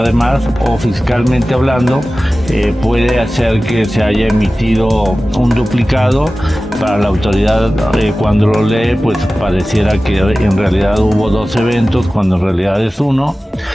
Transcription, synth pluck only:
0.06 0.20 E3 loud
0.21 0.32 G3 medium
0.36 0.47 A3 loud
0.51 0.62 C4 medium
0.66 0.81 E3 medium
0.81 0.92 G3 loud
0.96 1.08 A3 medium
1.12 1.23 C4 medium
1.27 1.38 E3 medium
1.42 1.49 G3 medium
1.57 1.71 E3 medium
1.72 1.83 G3 loud
1.87 2.02 A3 medium
2.03 2.09 C4 medium
2.18 2.32 E3 loud
2.33 2.44 G3 medium
2.48 2.59 A3 loud
2.63 2.74 C4 medium
2.78 2.93 E3 medium
2.93 3.05 G3 loud
3.09 3.20 A3 medium
3.24 3.35 C4 medium
3.39 3.50 E3 medium
3.54 3.61 G3 medium
3.69 3.84 E3 medium
3.84 3.95 G3 loud
4.00 4.11 C4 loud
4.15 4.21 G3 medium
4.30 4.41 G3 medium
4.45 4.56 E4 medium
4.60 4.74 A3 loud
4.75 4.90 A3 loud
4.90 5.05 D#3 medium
5.06 5.17 G#3 loud
5.21 5.32 C4 medium
5.36 5.47 D#4 medium
5.51 5.62 D#3 medium
5.66 5.73 G#3 medium
5.81 5.96 D#3 medium
5.96 6.08 G#3 loud
6.12 6.26 C4 medium
6.27 6.33 D#4 medium
6.42 6.56 D#3 loud
6.57 6.68 G#3 medium
6.72 6.83 C4 medium
6.87 6.99 D#4 medium
7.03 7.17 D#3 medium
7.18 7.29 G#3 loud
7.33 7.44 C4 medium
7.48 7.59 D#4 medium
7.63 7.74 D#3 medium
7.78 7.85 G#3 medium
7.93 8.08 D#3 medium
8.09 8.20 G#3 loud
8.24 8.38 C4 medium
8.39 8.46 D#4 medium
8.54 8.68 D#3 loud
8.69 8.80 G#3 medium
8.84 8.95 C4 loud
8.99 9.11 D#4 medium
9.15 9.29 D#3 medium
9.30 9.41 G#3 loud
9.45 9.56 C4 medium
9.60 9.71 D#4 medium
9.75 9.86 D#3 medium
9.90 9.97 G3 medium
10.06 10.20 D#3 medium
10.21 10.32 G3 loud
10.36 10.50 A#3 medium
10.51 10.58 C4 medium
10.66 10.81 D#3 medium
10.81 10.92 G3 medium
10.96 11.08 A#3 loud
11.12 11.23 C4 medium
11.27 11.41 D#3 medium
11.42 11.53 G3 loud
11.57 11.68 A#3 medium
11.72 11.83 C4 medium
11.87 11.98 D#3 medium
12.02 12.09 G3 medium

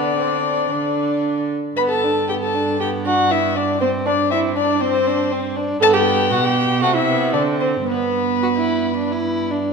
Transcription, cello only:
0.00 0.68 D3 soft
0.70 1.54 D3 soft
1.76 5.76 G2 soft
5.81 6.32 G2 medium
6.31 6.83 B2 medium
6.81 7.34 C3 medium
7.33 7.85 D3 medium
7.86 9.73 G2 soft

